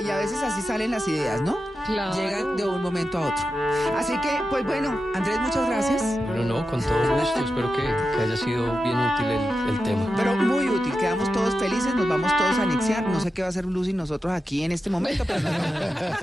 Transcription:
\new Staff \with { instrumentName = "Viola" } { \time 3/4 \key d \major \tempo 4 = 55 d16 d'16 fis'16 g'16 d16 g'16 d'16 e'16 fis'16 g'16 fis'16 d'16 | d16 e'16 d'16 g'16 d16 fis'16 d'16 e'16 cis'16 a16 fis16 e16 | d16 e'16 b16 g'16 d16 fis'16 b16 e'16 d'16 cis'16 b16 a16 | g16 fis'16 b16 a'16 g16 g'16 b16 fis'16 d'16 b16 a16 g16 | }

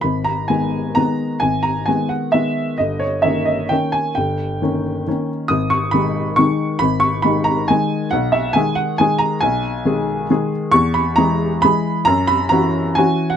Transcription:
<<
  \new Staff \with { instrumentName = "Upright piano" } { \time 3/4 \key gis \minor \tempo 4 = 134 b''8 ais''8 gis''4 ais''4 | gis''8 ais''8 gis''8 fis''8 e''4 | dis''8 cis''8 e''8 dis''8 g''8 gis''8 | g''2~ g''8 r8 |
dis'''8 cis'''8 b''4 cis'''4 | b''8 cis'''8 b''8 ais''8 gis''4 | fis''8 e''8 gis''8 fis''8 gis''8 ais''8 | gis''2~ gis''8 r8 |
\key e \lydian cis'''8 b''8 ais''4 b''4 | ais''8 b''8 ais''4 gis''8. fis''16 | }
  \new Staff \with { instrumentName = "Upright piano" } { \clef bass \time 3/4 \key gis \minor gis,,4 <dis gis b>4 <dis gis b>4 | gis,,4 <dis gis b>4 <dis gis b>4 | g,,4 <dis ais cis'>4 <dis ais cis'>4 | g,,4 <dis ais cis'>4 <dis ais cis'>4 |
gis,,4 <dis gis dis'>4 <dis gis dis'>4 | gis,,4 <dis gis dis'>4 <dis gis dis'>4 | b,,4 <dis gis gis'>4 <dis gis gis'>4 | b,,4 <dis gis gis'>4 <dis gis gis'>4 |
\key e \lydian e,4 <e gis gis'>4 <e gis gis'>4 | fis,4 <e cis' fis'>4 <e cis' fis'>4 | }
>>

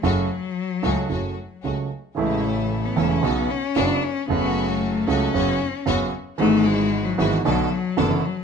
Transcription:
<<
  \new Staff \with { instrumentName = "String section" } { \time 4/4 \key fis \minor \tempo 4 = 114 <a cis' fis'>8 r4 <a cis' fis'>8 <a cis' fis'>8 r8 <a cis' fis'>8 r8 | <a cis' e'>4. <a cis' e'>8 <b cis' fis'>8 r8 <b cis' fis'>8 r8 | <a cis' fis'>4. <a cis' fis'>8 <b cis' fis'>8 r8 <b cis' fis'>8 r8 | <gis e' fis'>4. <gis e' fis'>8 <b d' a'>8 r8 <b d' a'>8 r8 | }
  \new Staff \with { instrumentName = "Cello" } { \time 4/4 \key fis \minor fis2. r4 | gis8 a8. b8 cis'16 b8 cis'8 d'8 cis'8 | b8. a8. cis'2 r8 | a8 gis8. fis8 e16 fis8 fis8 e8 fis8 | }
  \new Staff \with { instrumentName = "Grand piano" } { \clef bass \time 4/4 \key fis \minor <fis, cis fis a fis'>8 r4 <cis, cis fis a fis'>8 <fis, cis fis a fis'>8 r8 <cis, cis fis a fis'>8 r8 | <a,, a, cis e a e'>4. <e,, e, cis e a e'>8 <b,, b, cis fis b fis'>8 r8 <fis,, fis, cis fis b fis'>8 r8 | <fis, cis fis a fis'>4. <cis, cis fis a fis'>8 <fis, cis fis b fis'>8 r8 <fis, cis fis b fis'>8 r8 | <gis,, gis, e gis b fis'>4. <gis,, gis, e gis b fis'>8 <b,, b, d a b fis'>8 r8 <fis,, fis, d a b fis'>8 r8 | }
  \new Staff \with { instrumentName = "Double bass" } { \clef bass \time 4/4 \key fis \minor fis,,8 r4 cis,8 fis,,8 r8 cis,8 r8 | a,,4. e,,8 b,,8 r8 fis,,8 r8 | fis,,4. cis,8 fis,,8 r8 fis,,8 r8 | gis,,4. gis,,8 b,,8 r8 fis,,8 r8 | }
>>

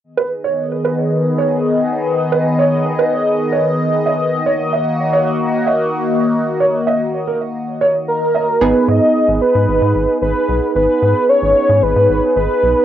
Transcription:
<<
  \new Staff \with { instrumentName = "Grand piano" } { \time 4/4 \key gis \minor \tempo 4 = 112 r16 b'16 r16 cis''8 r16 b'16 r8. cis''16 r4 r16 | r16 b'16 r16 cis''8 r16 b'16 r8. cis''16 r8. dis''16 r16 | r16 cis''16 r16 dis''8 r16 cis''16 r8. dis''16 r4 r16 | r16 cis''16 r16 dis''8 r16 ais'16 r8. cis''16 r8. dis''16 r16 |
r1 | r1 | }
  \new Staff \with { instrumentName = "Analog synth lead" } { \time 4/4 \key gis \minor r1 | r1 | r1 | r2. ais'4 |
b'8 dis''4 b'4. b'4 | b'4 cis''4 b'4 b'4 | }
  \new Staff \with { instrumentName = "Analog polysynth" } { \time 4/4 \key gis \minor r1 | r1 | r1 | r1 |
<b dis' gis'>1~ | <b dis' gis'>1 | }
  \new Staff \with { instrumentName = "Analog synth pad" } { \time 4/4 \key gis \minor << { <dis dis''>1~ | <dis dis''>1~ | <dis dis''>1~ | <dis dis''>1 |
r1 | r1 | } \\ { <b gis'>1~ | <b gis'>1 | <ais fis'>1~ | <ais fis'>1 |
r1 | r1 | } >> }
  \new Staff \with { instrumentName = "Analog synth bass" } { \clef bass \time 4/4 \key gis \minor r1 | r1 | r1 | r1 |
gis,,16 r16 gis,16 r8 gis,,16 r16 gis,16 gis,,16 gis,16 gis,,16 r16 gis,,16 r16 b,,16 r16 | gis,,16 r16 gis,16 r8 gis,,16 r16 gis,16 gis,,16 gis,16 gis,,16 r16 gis,,16 r16 b,,16 r16 | }
>>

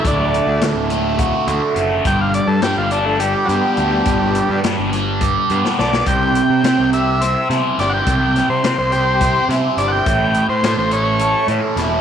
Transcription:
<<
  \new Staff \with { instrumentName = "Transistor combo organ" } { \time 7/8 \key g \major \tempo 4 = 105 d'4 r2 r8 | g''16 f''16 d''16 a'16 g'16 f'16 d'16 a16 g8 <fis g>4~ | <fis g>4 r2 d''8 | g''4. e''4 r8 d''16 <fis'' g''>16~ |
<fis'' g''>8. c''8 c''16 <g' c''>4 r8 d''16 <fis'' g''>16~ | <fis'' g''>8. c''8 c''16 cis''4 r4 | }
  \new Staff \with { instrumentName = "Overdriven electric guitar" } { \time 7/8 \key g \major <d, d a fis'>4 a,8 a8 fis'8 d8 a8 | g,4 g8 d'8 g'8 b8 d'8 | g,4 g8 d'8 g'8 b8 d'8 | c4 c'8 g'8 c''8 e'8 g'8 |
c4 c'8 g'8 c''8 e'8 g'8 | a,4 a8 e'8 a'8 cis'8 e'8 | }
  \new Staff \with { instrumentName = "Picked electric bass" } { \clef bass \time 7/8 \key g \major d,,8. d,16 d,16 d,,4~ d,,16 d,16 r16 fis,,8 | g,,8. g,16 g,16 g,,4~ g,,16 g,16 r16 d,8 | g,,8. g,16 g,16 g,,4~ g,,16 g,16 r16 b,,8 | c,8. c16 c16 c,4~ c,16 c16 r16 g,,8 |
c,8. c16 c16 c,4~ c,16 c16 r16 g,,8 | a,,8. a,16 a,16 a,,4~ a,,16 a,16 r16 e,,8 | }
  \new DrumStaff \with { instrumentName = "Drums" } \drummode { \time 7/8 <hh bd>8 hh8 <hh sn>8 hh8 <hh bd>8 hh8 hh8 | <hh bd>8 hh8 <hh sn>8 hh8 hh8 hh8 hh8 | <hh bd>8 hh8 <hh sn>8 <hh sn>8 <hh bd>8 hh16 sn16 sn16 sn16 | <hh bd>8 hh8 <hh sn>8 hh8 <hh sn>8 <hh sn>8 <hh sn>8 |
<hh bd>8 <hh sn>8 <hh sn>8 hh8 <hh bd sn>8 <hh sn>8 hh8 | <hh bd>8 hh8 <hh sn>8 hh8 hh8 hh8 <hh sn>8 | }
>>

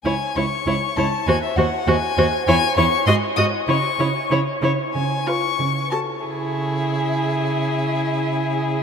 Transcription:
<<
  \new Staff \with { instrumentName = "Violin" } { \time 2/4 \key cis \minor \tempo 4 = 96 gis''8 cis'''4 a''8 | gis''16 e''16 fis''8 gis''4 | gis''8 cis'''8 bis''8 dis'''8 | cis'''4 r4 |
gis''8 cis'''4 a''8 | e''2~ | e''2 | }
  \new Staff \with { instrumentName = "Violin" } { \time 2/4 \key cis \minor cis''8 cis''8 cis''8 cis''8 | bis'8 bis'8 bis'8 bis'8 | cis''8 cis''8 dis''8 dis''8 | cis''8 cis''8 cis''8 cis''8 |
r8 b'8 r8 a'8 | gis'2~ | gis'2 | }
  \new Staff \with { instrumentName = "Viola" } { \time 2/4 \key cis \minor e'8 e'8 e'8 e'8 | fis'8 fis'8 fis'8 fis'8 | e'8 e'8 fis'8 fis'8 | e'8 e'8 e'8 e'8 |
r8 eis'8 r8 fis'8 | e'2~ | e'2 | }
  \new Staff \with { instrumentName = "Cello" } { \clef bass \time 2/4 \key cis \minor cis,8 cis,8 cis,8 cis,8 | dis,8 dis,8 dis,8 dis,8 | e,8 e,8 gis,8 gis,8 | cis8 cis8 cis8 cis8 |
cis4 cis4 | cis2~ | cis2 | }
>>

